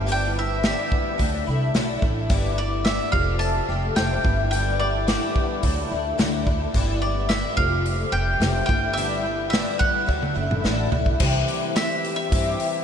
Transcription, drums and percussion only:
0, 0, Header, 1, 2, 480
1, 0, Start_track
1, 0, Key_signature, 1, "major"
1, 0, Tempo, 555556
1, 79, Time_signature, 4, 2, 24, 8
1, 11089, End_track
2, 0, Start_track
2, 0, Title_t, "Drums"
2, 72, Note_on_c, 9, 46, 49
2, 159, Note_off_c, 9, 46, 0
2, 548, Note_on_c, 9, 46, 45
2, 552, Note_on_c, 9, 38, 93
2, 635, Note_off_c, 9, 46, 0
2, 638, Note_off_c, 9, 38, 0
2, 793, Note_on_c, 9, 36, 85
2, 879, Note_off_c, 9, 36, 0
2, 1031, Note_on_c, 9, 46, 46
2, 1032, Note_on_c, 9, 36, 77
2, 1117, Note_off_c, 9, 46, 0
2, 1118, Note_off_c, 9, 36, 0
2, 1507, Note_on_c, 9, 46, 40
2, 1511, Note_on_c, 9, 38, 90
2, 1594, Note_off_c, 9, 46, 0
2, 1597, Note_off_c, 9, 38, 0
2, 1748, Note_on_c, 9, 36, 79
2, 1834, Note_off_c, 9, 36, 0
2, 1984, Note_on_c, 9, 46, 45
2, 1987, Note_on_c, 9, 36, 107
2, 2070, Note_off_c, 9, 46, 0
2, 2074, Note_off_c, 9, 36, 0
2, 2465, Note_on_c, 9, 46, 42
2, 2468, Note_on_c, 9, 38, 97
2, 2551, Note_off_c, 9, 46, 0
2, 2554, Note_off_c, 9, 38, 0
2, 2707, Note_on_c, 9, 36, 96
2, 2793, Note_off_c, 9, 36, 0
2, 2945, Note_on_c, 9, 46, 46
2, 3031, Note_off_c, 9, 46, 0
2, 3424, Note_on_c, 9, 46, 45
2, 3427, Note_on_c, 9, 38, 93
2, 3510, Note_off_c, 9, 46, 0
2, 3513, Note_off_c, 9, 38, 0
2, 3669, Note_on_c, 9, 36, 92
2, 3755, Note_off_c, 9, 36, 0
2, 3910, Note_on_c, 9, 46, 53
2, 3996, Note_off_c, 9, 46, 0
2, 4387, Note_on_c, 9, 46, 46
2, 4391, Note_on_c, 9, 38, 96
2, 4474, Note_off_c, 9, 46, 0
2, 4477, Note_off_c, 9, 38, 0
2, 4628, Note_on_c, 9, 36, 85
2, 4714, Note_off_c, 9, 36, 0
2, 4865, Note_on_c, 9, 46, 52
2, 4868, Note_on_c, 9, 36, 73
2, 4951, Note_off_c, 9, 46, 0
2, 4954, Note_off_c, 9, 36, 0
2, 5348, Note_on_c, 9, 46, 49
2, 5351, Note_on_c, 9, 38, 95
2, 5434, Note_off_c, 9, 46, 0
2, 5437, Note_off_c, 9, 38, 0
2, 5588, Note_on_c, 9, 36, 80
2, 5674, Note_off_c, 9, 36, 0
2, 5826, Note_on_c, 9, 46, 45
2, 5827, Note_on_c, 9, 36, 97
2, 5912, Note_off_c, 9, 46, 0
2, 5914, Note_off_c, 9, 36, 0
2, 6302, Note_on_c, 9, 46, 47
2, 6305, Note_on_c, 9, 38, 91
2, 6388, Note_off_c, 9, 46, 0
2, 6392, Note_off_c, 9, 38, 0
2, 6545, Note_on_c, 9, 36, 95
2, 6632, Note_off_c, 9, 36, 0
2, 6789, Note_on_c, 9, 46, 42
2, 6875, Note_off_c, 9, 46, 0
2, 7270, Note_on_c, 9, 46, 45
2, 7274, Note_on_c, 9, 38, 89
2, 7357, Note_off_c, 9, 46, 0
2, 7360, Note_off_c, 9, 38, 0
2, 7508, Note_on_c, 9, 36, 91
2, 7595, Note_off_c, 9, 36, 0
2, 7754, Note_on_c, 9, 46, 54
2, 7841, Note_off_c, 9, 46, 0
2, 8235, Note_on_c, 9, 46, 46
2, 8239, Note_on_c, 9, 38, 98
2, 8322, Note_off_c, 9, 46, 0
2, 8325, Note_off_c, 9, 38, 0
2, 8474, Note_on_c, 9, 36, 86
2, 8560, Note_off_c, 9, 36, 0
2, 8715, Note_on_c, 9, 36, 77
2, 8801, Note_off_c, 9, 36, 0
2, 8835, Note_on_c, 9, 48, 52
2, 8921, Note_off_c, 9, 48, 0
2, 9081, Note_on_c, 9, 47, 62
2, 9168, Note_off_c, 9, 47, 0
2, 9201, Note_on_c, 9, 38, 74
2, 9288, Note_off_c, 9, 38, 0
2, 9435, Note_on_c, 9, 43, 81
2, 9522, Note_off_c, 9, 43, 0
2, 9557, Note_on_c, 9, 36, 74
2, 9643, Note_off_c, 9, 36, 0
2, 9675, Note_on_c, 9, 49, 99
2, 9679, Note_on_c, 9, 36, 108
2, 9761, Note_off_c, 9, 49, 0
2, 9765, Note_off_c, 9, 36, 0
2, 9921, Note_on_c, 9, 46, 51
2, 10007, Note_off_c, 9, 46, 0
2, 10162, Note_on_c, 9, 46, 67
2, 10165, Note_on_c, 9, 38, 106
2, 10248, Note_off_c, 9, 46, 0
2, 10252, Note_off_c, 9, 38, 0
2, 10407, Note_on_c, 9, 46, 50
2, 10494, Note_off_c, 9, 46, 0
2, 10646, Note_on_c, 9, 36, 102
2, 10647, Note_on_c, 9, 46, 63
2, 10732, Note_off_c, 9, 36, 0
2, 10734, Note_off_c, 9, 46, 0
2, 10884, Note_on_c, 9, 46, 53
2, 10970, Note_off_c, 9, 46, 0
2, 11089, End_track
0, 0, End_of_file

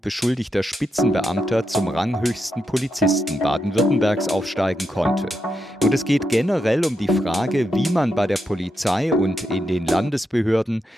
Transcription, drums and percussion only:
0, 0, Header, 1, 2, 480
1, 0, Start_track
1, 0, Key_signature, 1, "minor"
1, 0, Tempo, 508475
1, 1890, Time_signature, 4, 2, 24, 8
1, 9523, End_track
2, 0, Start_track
2, 0, Title_t, "Drums"
2, 209, Note_on_c, 9, 46, 73
2, 304, Note_off_c, 9, 46, 0
2, 689, Note_on_c, 9, 46, 61
2, 784, Note_off_c, 9, 46, 0
2, 1170, Note_on_c, 9, 46, 69
2, 1264, Note_off_c, 9, 46, 0
2, 1650, Note_on_c, 9, 46, 62
2, 1744, Note_off_c, 9, 46, 0
2, 2130, Note_on_c, 9, 46, 72
2, 2224, Note_off_c, 9, 46, 0
2, 2610, Note_on_c, 9, 46, 67
2, 2704, Note_off_c, 9, 46, 0
2, 3090, Note_on_c, 9, 46, 75
2, 3185, Note_off_c, 9, 46, 0
2, 3570, Note_on_c, 9, 46, 69
2, 3665, Note_off_c, 9, 46, 0
2, 4050, Note_on_c, 9, 46, 72
2, 4145, Note_off_c, 9, 46, 0
2, 4530, Note_on_c, 9, 46, 66
2, 4625, Note_off_c, 9, 46, 0
2, 5010, Note_on_c, 9, 46, 77
2, 5104, Note_off_c, 9, 46, 0
2, 5490, Note_on_c, 9, 46, 69
2, 5584, Note_off_c, 9, 46, 0
2, 5970, Note_on_c, 9, 46, 76
2, 6064, Note_off_c, 9, 46, 0
2, 6450, Note_on_c, 9, 46, 68
2, 6544, Note_off_c, 9, 46, 0
2, 6930, Note_on_c, 9, 46, 71
2, 7024, Note_off_c, 9, 46, 0
2, 7410, Note_on_c, 9, 46, 70
2, 7504, Note_off_c, 9, 46, 0
2, 7891, Note_on_c, 9, 46, 75
2, 7985, Note_off_c, 9, 46, 0
2, 8370, Note_on_c, 9, 46, 65
2, 8465, Note_off_c, 9, 46, 0
2, 8850, Note_on_c, 9, 46, 70
2, 8945, Note_off_c, 9, 46, 0
2, 9330, Note_on_c, 9, 46, 68
2, 9425, Note_off_c, 9, 46, 0
2, 9523, End_track
0, 0, End_of_file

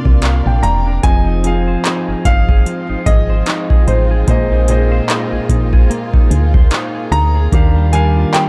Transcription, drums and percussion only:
0, 0, Header, 1, 2, 480
1, 0, Start_track
1, 0, Tempo, 810811
1, 614, Time_signature, 4, 2, 24, 8
1, 5025, End_track
2, 0, Start_track
2, 0, Title_t, "Drums"
2, 32, Note_on_c, 9, 36, 89
2, 92, Note_off_c, 9, 36, 0
2, 129, Note_on_c, 9, 42, 56
2, 140, Note_on_c, 9, 39, 112
2, 188, Note_off_c, 9, 42, 0
2, 199, Note_off_c, 9, 39, 0
2, 376, Note_on_c, 9, 42, 49
2, 435, Note_off_c, 9, 42, 0
2, 613, Note_on_c, 9, 36, 112
2, 613, Note_on_c, 9, 42, 73
2, 672, Note_off_c, 9, 36, 0
2, 672, Note_off_c, 9, 42, 0
2, 853, Note_on_c, 9, 42, 78
2, 912, Note_off_c, 9, 42, 0
2, 1097, Note_on_c, 9, 39, 109
2, 1098, Note_on_c, 9, 42, 77
2, 1156, Note_off_c, 9, 39, 0
2, 1157, Note_off_c, 9, 42, 0
2, 1333, Note_on_c, 9, 36, 89
2, 1334, Note_on_c, 9, 42, 79
2, 1392, Note_off_c, 9, 36, 0
2, 1393, Note_off_c, 9, 42, 0
2, 1472, Note_on_c, 9, 36, 87
2, 1532, Note_off_c, 9, 36, 0
2, 1577, Note_on_c, 9, 42, 57
2, 1636, Note_off_c, 9, 42, 0
2, 1813, Note_on_c, 9, 36, 83
2, 1815, Note_on_c, 9, 42, 63
2, 1872, Note_off_c, 9, 36, 0
2, 1874, Note_off_c, 9, 42, 0
2, 2049, Note_on_c, 9, 42, 58
2, 2060, Note_on_c, 9, 39, 112
2, 2108, Note_off_c, 9, 42, 0
2, 2119, Note_off_c, 9, 39, 0
2, 2192, Note_on_c, 9, 36, 94
2, 2251, Note_off_c, 9, 36, 0
2, 2295, Note_on_c, 9, 42, 49
2, 2354, Note_off_c, 9, 42, 0
2, 2532, Note_on_c, 9, 42, 72
2, 2533, Note_on_c, 9, 36, 112
2, 2591, Note_off_c, 9, 42, 0
2, 2592, Note_off_c, 9, 36, 0
2, 2771, Note_on_c, 9, 42, 77
2, 2830, Note_off_c, 9, 42, 0
2, 3016, Note_on_c, 9, 39, 108
2, 3018, Note_on_c, 9, 42, 74
2, 3075, Note_off_c, 9, 39, 0
2, 3077, Note_off_c, 9, 42, 0
2, 3253, Note_on_c, 9, 36, 93
2, 3253, Note_on_c, 9, 42, 77
2, 3312, Note_off_c, 9, 36, 0
2, 3312, Note_off_c, 9, 42, 0
2, 3392, Note_on_c, 9, 36, 92
2, 3451, Note_off_c, 9, 36, 0
2, 3497, Note_on_c, 9, 42, 58
2, 3557, Note_off_c, 9, 42, 0
2, 3633, Note_on_c, 9, 36, 90
2, 3692, Note_off_c, 9, 36, 0
2, 3736, Note_on_c, 9, 42, 64
2, 3795, Note_off_c, 9, 42, 0
2, 3873, Note_on_c, 9, 36, 97
2, 3932, Note_off_c, 9, 36, 0
2, 3971, Note_on_c, 9, 42, 60
2, 3982, Note_on_c, 9, 39, 118
2, 4030, Note_off_c, 9, 42, 0
2, 4041, Note_off_c, 9, 39, 0
2, 4217, Note_on_c, 9, 42, 49
2, 4276, Note_off_c, 9, 42, 0
2, 4454, Note_on_c, 9, 36, 114
2, 4456, Note_on_c, 9, 42, 74
2, 4513, Note_off_c, 9, 36, 0
2, 4515, Note_off_c, 9, 42, 0
2, 4695, Note_on_c, 9, 42, 75
2, 4754, Note_off_c, 9, 42, 0
2, 4938, Note_on_c, 9, 39, 107
2, 4940, Note_on_c, 9, 42, 79
2, 4997, Note_off_c, 9, 39, 0
2, 4999, Note_off_c, 9, 42, 0
2, 5025, End_track
0, 0, End_of_file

